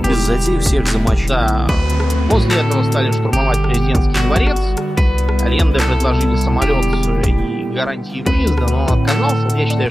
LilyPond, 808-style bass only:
\new Staff \with { instrumentName = "808-style bass" } { \clef bass \time 4/4 \key d \mixolydian \tempo 4 = 146 e,,4. e,,4 e,,8. b,,8. | d,4. a,2~ a,8 | g,,4. g,,4 g,,4 r8 | c,4. c,2~ c,8 |
e,,4. e,,8 r2 | d,4. a,2~ a,8 | }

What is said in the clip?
вот. без затей всех замочили. Да. После этого стали штурмовать президентский дворец. Аленде предложили самолет и гарантии выезда, но он отказался. Вот я считаю,